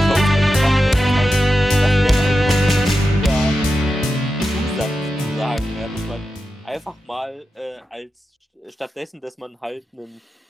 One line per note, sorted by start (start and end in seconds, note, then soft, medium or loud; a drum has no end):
0.00 0.53 G2 medium
0.00 0.52 G3 medium
0.00 0.13 D4 medium
0.00 0.17 E4 loud
0.15 0.45 G1 medium
0.15 1.69 D4 medium
0.15 0.55 D4 medium
0.15 closed hi-hat medium
0.53 0.84 G1 medium
0.53 1.30 G3 medium
0.53 0.94 C4 medium
0.53 closed hi-hat medium
0.92 1.23 G1 medium
0.92 2.86 G2 medium
0.92 2.83 B3 medium
0.92 kick loud
0.92 closed hi-hat medium
1.31 1.62 G1 medium
1.31 2.85 G3 medium
1.31 closed hi-hat medium
1.70 2.01 G1 medium
1.70 2.45 D4 medium
1.70 closed hi-hat medium
2.08 2.39 G1 medium
2.08 3.25 B3 medium
2.08 kick medium
2.08 snare medium
2.47 2.78 G1 medium
2.47 3.24 D4 medium
2.47 snare medium
2.68 snare medium
2.86 3.17 G1 medium
2.86 3.24 G3 medium
2.86 snare medium
3.24 3.49 D2 medium
3.24 3.63 D3 medium
3.24 3.63 F#3 medium
3.24 3.63 A3 medium
3.24 3.62 D4 medium
3.24 kick loud
3.24 crash medium
3.63 3.87 D2 medium
3.63 4.14 D3 medium
3.63 4.14 F#3 medium
3.63 4.14 A3 medium
3.63 4.14 D4 medium
3.63 closed hi-hat medium
4.03 4.26 C3 medium
4.03 closed hi-hat medium
4.40 4.65 D2 medium
4.40 4.79 D3 medium
4.40 4.79 F#3 medium
4.40 4.79 A3 medium
4.40 4.79 D4 medium
4.40 snare loud
4.40 closed hi-hat medium
4.80 5.18 D3 medium
4.80 5.28 D3 medium
4.80 5.18 F#3 medium
4.80 5.17 A3 medium
4.80 5.17 D4 medium
4.80 closed hi-hat medium
5.18 5.56 D3 medium
5.18 5.57 F#3 medium
5.18 5.56 A3 medium
5.18 5.57 D4 medium
5.18 closed hi-hat medium
5.56 5.82 A1 medium
5.56 6.70 A2 medium
5.56 5.95 E3 medium
5.56 5.95 A3 medium
5.56 5.95 C4 medium
5.56 5.94 E4 loud
5.56 kick loud
5.56 closed hi-hat medium
5.95 6.20 A1 medium
5.95 6.46 E3 medium
5.95 6.46 A3 medium
5.95 6.46 C4 medium
5.95 6.46 E4 medium
5.95 closed hi-hat soft
6.35 6.59 G2 medium
6.35 closed hi-hat soft
6.72 6.98 A1 medium
6.72 7.88 A2 medium
6.72 7.10 E3 medium
6.72 7.11 A3 medium
6.72 7.11 C4 medium
6.72 7.11 E4 medium
6.72 snare loud
6.72 closed hi-hat medium
7.12 7.61 A2 medium
7.12 7.50 E3 medium
7.12 7.50 A3 medium
7.12 7.49 C4 medium
7.12 7.49 E4 medium
7.12 closed hi-hat medium
7.50 7.90 E3 medium
7.50 7.89 A3 medium
7.50 7.89 C4 medium
7.50 7.89 E4 medium
7.50 snare soft
7.71 floor tom medium